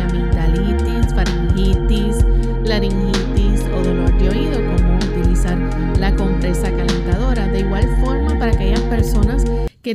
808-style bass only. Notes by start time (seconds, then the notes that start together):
Already playing: G1
0.32 G1
0.68 D2
0.85 G1
1.03 G1
1.50 G1
1.73 G1
2.20 F1
3.37 F1
4.07 F1
4.78 F1
5.24 F1
5.95 G1
7.12 G1
7.82 G1
8.17 D2
8.35 G1
8.53 G1
8.99 G1
9.23 G1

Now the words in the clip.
amigdalitis, faringitis, laringitis o dolor de oído, cómo utilizar la compresa calentadora. De igual forma, para aquellas personas que